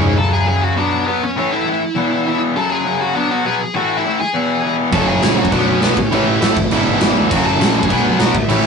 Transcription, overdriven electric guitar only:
Already playing: C#3 G#3 C#4
0.17 F#2 C#3 F#3
0.47 F#2 C#3 F#3
0.76 B2 F#3 B3
1.06 B2 F#3 B3
1.36 A2 E3 A3
1.66 A2 E3 A3
1.95 E2 B2 E3
2.26 E2 B2 E3
2.55 F#2 C#3 F#3
2.85 F#2 C#3 F#3
3.15 B2 F#3 B3
3.45 B2 F#3 B3
3.74 A2 E3 A3
4.04 A2 E3 A3
4.34 E2 B2 E3
4.63 E2 B2 E3
4.93 F#2 C#3 F#3
5.23 F#2 C#3 F#3
5.52 B2 F#3 B3
5.83 B2 F#3 B3
6.12 A2 E3 A3
6.42 A2 E3 A3
6.72 E2 B2 E3
7.02 E2 B2 E3
7.31 F#2 C#3 F#3
7.60 F#2 C#3 F#3
7.90 B2 F#3 B3
8.20 B2 F#3 B3
8.49 A2 E3 A3

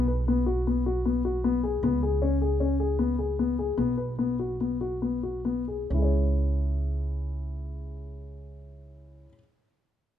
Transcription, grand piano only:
0.08 B4
0.28 B3
0.46 F#4
0.67 B3
0.86 F#4
1.05 B3
1.25 F#4
1.44 B3
1.63 G#4
1.83 B3
2.03 G#4
2.22 C#4
2.41 G#4
2.60 C#4
2.80 G#4
2.99 B3
3.19 G#4
3.39 B3
3.59 G#4
3.78 B3
3.97 B4
4.19 B3
4.39 F#4
4.61 B3
4.81 F#4
5.02 B3
5.23 F#4
5.45 B3
5.68 G#4
5.90 C#4 E4
5.98 G#4 C#5

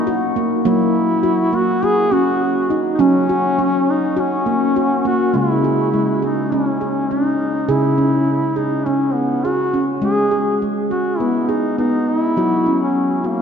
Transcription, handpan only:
Already playing: F#3
0.07 F#4
0.36 A#3
0.65 F#3 A#3
1.23 F#4
1.53 A#3
1.83 F#4
2.12 C#4
2.70 D#4
2.99 F#3 C#4
3.29 F#4
3.59 C#4
4.17 F#4
4.46 A#3
4.76 F#4
5.05 A#3
5.34 C#3 G#3
5.64 G#4
5.94 G#3
6.22 G#4
6.52 C#4
6.81 G#4
7.11 C#4
7.68 C#3 G#4
7.98 C#4
8.56 G#4
8.86 C#4
9.45 G#4
9.74 C#4
10.02 G#3
10.31 G#4
10.62 G#3
10.91 G#4
11.20 B3
11.49 G#4
11.78 B3
12.37 F#3 F#4
12.66 C#4
13.24 F#4

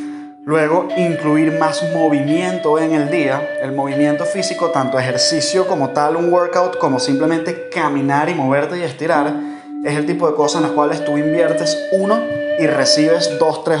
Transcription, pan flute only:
0.90 E5
1.10 D5
2.27 E5
2.76 D5 E5
2.89 E5
2.97 E5
3.05 D5
3.91 D5
4.36 E5
5.08 D5
5.59 B4
10.42 D5
10.50 B4
10.99 D5
12.02 D5
13.30 B4

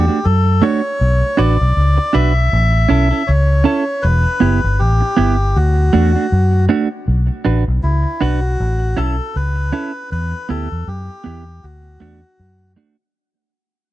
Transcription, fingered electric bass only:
0.26 F#2
1.01 B1
1.39 A1
1.61 B1
1.77 C#2
2.15 B1
2.53 A1
2.90 B1
3.29 C#2
4.04 E1
4.42 F#1
4.64 G1
4.81 A1
5.19 G1
5.57 D2
5.94 E2
6.32 F#2
7.08 B1
7.46 A1
7.68 B1
7.84 C#2
8.22 B1
8.60 A1
8.98 B1
9.36 C#2
10.12 E2
10.50 D2
10.72 E2
10.87 F#2
11.26 E2
11.64 D2
12.01 E2
12.40 F#2

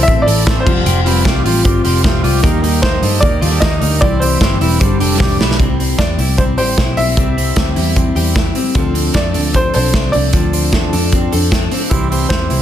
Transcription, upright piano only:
0.03 E5
0.22 D5
0.60 C5
2.82 C5
3.20 D5
3.60 D#5
4.01 D5
4.20 C5
5.98 D5
6.38 C5
6.58 C5
6.97 E5
9.15 D5
9.56 C5
9.74 C5
10.12 D5
12.29 C5

